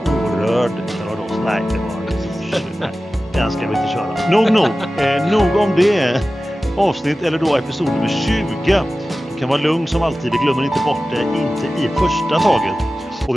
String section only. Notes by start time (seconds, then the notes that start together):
Already playing: A4
0.08 F#3 E4 C#5
3.34 F3 C#4 G#4
6.63 E3 B3 A4
9.92 A4 D5
13.21 A3 F#4 C#5